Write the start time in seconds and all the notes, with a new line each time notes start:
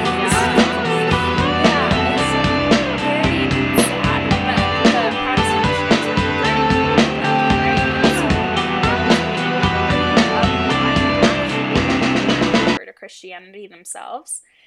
Already playing: E2
0.03 E3 G3 B3 F#4 G4, closed hi-hat
0.30 G3 B3 F#4, kick, closed hi-hat
0.34 B4
0.45 E2 C4 A4
0.57 E2 E3 G3 B3 E4 F#4 B4, snare, closed hi-hat
0.82 E3 G3 B3 F#4 G4, closed hi-hat
0.89 A4
1.09 E2 E3 G3 B3 F#4 G4, kick, closed hi-hat
1.13 B4
1.36 E2 G3 B3 D4 F#4 B4, kick, closed hi-hat
1.40 D5
1.63 E2 E3 G3 B3 E4 F#4 A4, snare, closed hi-hat
1.90 E2 G3 B3 C4 F#4 A4 E5, kick, closed hi-hat
2.17 C2 C3 E3 G3 C4 D4 E4 A4 D5, closed hi-hat
2.44 G3 D4 E4, kick, closed hi-hat
2.58 C2 D4 B4
2.70 C2 E3 G3 D4 E4 C5, snare, closed hi-hat
2.96 C3 G3 C4 D4 E4 A4, closed hi-hat
3.23 C2 C3 E3 G3 C4 D4 E4 G4, kick, closed hi-hat
3.51 C2 G3 D4 E4, kick, closed hi-hat
3.77 C2 E3 G3 D4 E4 B4, snare, closed hi-hat
4.04 C2 G3 C4 D4 E4 A4, kick, closed hi-hat
4.31 G1 G3 A3 B3 D4 G4 B4, kick, closed hi-hat
4.57 D4 G4 B4 D5, kick, closed hi-hat
4.70 G1 C4 A4
4.83 G1 A3 D4 G4 B4, snare, closed hi-hat
4.87 B4
5.10 G2 B3 D4 G4 B4, closed hi-hat
5.37 G1 G3 A3 B3 D4 G4 A4 B4, kick, closed hi-hat
5.63 G1 D4 G4 B4, kick, closed hi-hat
5.89 G1 A3 D4 G4 A4, snare, closed hi-hat
5.94 B4
6.16 G1 C4 D4 G4 A4 B4, kick, closed hi-hat
6.43 D2 D3 A3 C4 G4 A4, closed hi-hat
6.70 A3 C4 G4, kick, closed hi-hat
6.83 D2 D4 B4
6.96 D2 D3 A3 C4 G4 C5, snare, closed hi-hat
7.22 D3 A3 C4 G4 A4, closed hi-hat
7.49 D2 D3 A3 C4 G4, kick, closed hi-hat
7.75 D2 A3 C4 G4, kick, closed hi-hat
8.03 D2 D3 A3 C4 D4 G4 B4, snare, closed hi-hat
8.28 E2 G3 B3 E4 F#4 A4, kick, closed hi-hat
8.55 E3 G3 B3 F#4 G4, closed hi-hat
8.83 G3 B3 F#4 B4, kick, closed hi-hat
8.97 E2 C4 A4
9.10 E2 E3 G3 B3 E4 F#4 B4, snare, closed hi-hat
9.36 E3 G3 B3 F#4 G4, closed hi-hat
9.63 E2 E3 G3 B3 F#4 G4 B4, kick, closed hi-hat
9.89 E2 G3 B3 D4 F#4 B4 D5, kick, closed hi-hat
10.16 E2 E3 G3 B3 E4 F#4 A4, snare, closed hi-hat
10.42 E2 G3 B3 C4 F#4 A4 E5, kick, closed hi-hat
10.69 C2 C3 E3 G3 C4 D4 E4 A4 D5, closed hi-hat
10.96 G3 D4 E4, kick, closed hi-hat
11.09 C2 D4 B4
11.22 C2 E3 G3 D4 E4 C5, snare, closed hi-hat
11.49 C3 G3 C4 D4 E4 A4, closed hi-hat
11.75 C2 C3 E3 G3 C4 D4 E4 G4, kick, snare
11.89 snare
12.01 C2 G3 D4 E4, snare
12.15 snare
12.28 C2 E3 G3 D4 E4 B4, snare
12.41 snare
12.54 C2 G3 C4 D4 E4 A4 B4, snare
12.67 snare